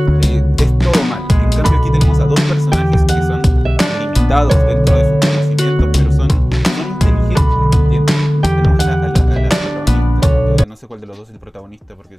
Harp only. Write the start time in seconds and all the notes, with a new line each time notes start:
Already playing: D3 B3 D4 F#4
0.94 B3
1.30 G#3
1.64 D3
2.00 B3
2.72 G4
3.80 D4
4.15 B3
4.51 D3
4.87 B3
5.58 F#4
6.65 B3
7.01 G#3
7.35 D3
7.72 B3
8.43 G4
9.51 D4
9.87 B3
10.23 D3
10.59 B3